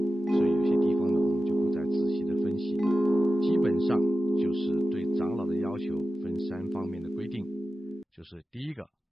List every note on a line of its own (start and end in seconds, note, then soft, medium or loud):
0.00 0.24 G#3 medium
0.00 0.25 C4 medium
0.00 0.26 F4 medium
0.00 0.27 G#4 medium
0.27 2.78 G#3 medium
0.27 2.81 C4 medium
0.27 2.82 F4 medium
0.33 2.83 G#4 medium
2.79 6.76 G#3 medium
2.79 6.80 C4 medium
2.87 6.84 F4 medium
2.87 6.88 G#4 medium